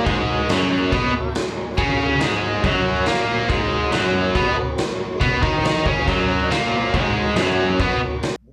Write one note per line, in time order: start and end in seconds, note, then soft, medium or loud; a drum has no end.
0.00 2.60 F#4 medium
0.00 2.60 A#4 medium
0.00 2.41 C#5 medium
0.05 0.48 G#2 medium
0.05 0.48 G#3 medium
0.05 kick loud
0.05 crash medium
0.49 0.92 F#2 medium
0.49 0.92 F#3 medium
0.49 snare loud
0.49 crash medium
0.91 1.12 B2 loud
0.91 1.13 B3 loud
0.91 kick loud
0.91 crash medium
1.35 snare loud
1.35 crash medium
1.56 1.66 A#5 medium
1.68 1.77 G#5 medium
1.76 2.20 C#3 medium
1.76 2.20 C#4 medium
1.76 1.87 F#5 medium
1.76 kick loud
1.76 crash medium
1.88 2.18 F5 medium
2.18 2.62 G#2 medium
2.18 2.63 G#3 medium
2.18 2.39 D#5 medium
2.18 snare loud
2.18 crash medium
2.43 2.60 C#5 medium
2.61 3.06 F#2 medium
2.61 6.01 F#4 medium
2.61 6.02 A#4 medium
2.61 6.01 C#5 medium
2.61 kick loud
2.61 crash medium
2.65 3.07 F#3 loud
3.06 3.48 A#2 medium
3.06 3.49 A#3 loud
3.06 snare loud
3.06 crash soft
3.48 3.91 G#2 medium
3.48 3.91 G#3 loud
3.48 kick loud
3.48 crash medium
3.91 4.34 F#2 medium
3.91 4.34 F#3 medium
3.91 snare loud
3.91 crash medium
4.35 4.56 B2 medium
4.35 4.56 B3 loud
4.35 kick loud
4.35 crash medium
4.78 snare loud
4.78 crash medium
5.20 5.41 B2 medium
5.20 5.41 B3 loud
5.20 kick loud
5.20 crash medium
5.42 5.84 D#3 medium
5.42 5.85 D#4 loud
5.42 kick loud
5.65 snare loud
5.65 crash medium
5.86 6.06 C#3 medium
5.86 6.07 C#4 medium
5.86 kick loud
6.05 6.49 F#2 medium
6.05 6.49 F#3 loud
6.05 8.36 F#4 medium
6.05 8.36 A#4 medium
6.05 8.36 C#5 medium
6.05 kick loud
6.05 crash medium
6.50 6.92 A#2 medium
6.50 6.93 A#3 loud
6.50 snare loud
6.50 crash medium
6.94 7.35 G#2 medium
6.94 7.36 G#3 loud
6.94 kick loud
6.94 crash medium
7.36 7.78 F#2 medium
7.36 7.78 F#3 loud
7.36 snare loud
7.36 crash medium
7.80 8.00 B2 medium
7.80 8.00 B3 loud
7.80 kick loud
7.80 crash medium
8.23 snare loud
8.23 crash medium